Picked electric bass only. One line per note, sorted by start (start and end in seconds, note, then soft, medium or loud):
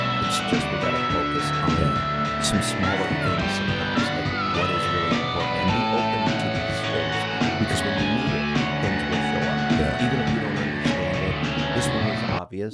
0.00 0.15 B1 medium
0.24 0.44 A1 medium
0.52 0.73 D2 medium
0.81 1.01 B2 medium
1.10 1.30 D2 medium
1.39 1.59 D2 medium
1.68 1.88 D2 medium
1.96 2.16 D2 medium
2.25 2.45 D2 medium
2.54 2.74 B1 medium
2.82 3.02 F#2 medium
3.12 3.32 D3 medium
3.39 3.64 G1 medium
3.68 3.93 G1 medium
3.97 4.21 G1 medium
4.25 4.50 G1 medium
4.54 4.79 G1 medium
4.83 5.08 G1 medium
5.12 5.36 E1 medium
5.40 5.65 B1 medium
5.68 5.93 A1 medium
5.97 6.22 A1 medium
6.26 6.51 A1 medium
6.55 6.79 A1 medium
6.84 7.08 A1 medium
7.13 7.37 A1 medium
7.41 7.65 F#1 medium
7.69 7.94 E2 medium
7.98 8.23 D2 medium
8.27 8.52 D2 medium
8.56 8.80 D2 medium
8.84 9.09 D2 medium
9.13 9.38 D2 medium
9.42 9.67 D2 medium
9.71 9.95 B1 medium
10.00 10.24 D2 medium
10.28 10.52 D2 medium
10.57 10.81 D2 medium
10.85 11.10 D2 medium
11.14 11.38 D2 medium
11.43 11.67 D2 medium
11.71 11.96 D2 medium
12.00 12.24 B1 medium
12.28 12.39 D2 medium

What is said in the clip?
It's just we got to focus on Yeah. some smaller things sometimes, like what is really important, and be open to these things because when you need it, things will show up. yeah, Even if you don't understand it, this one was obvious.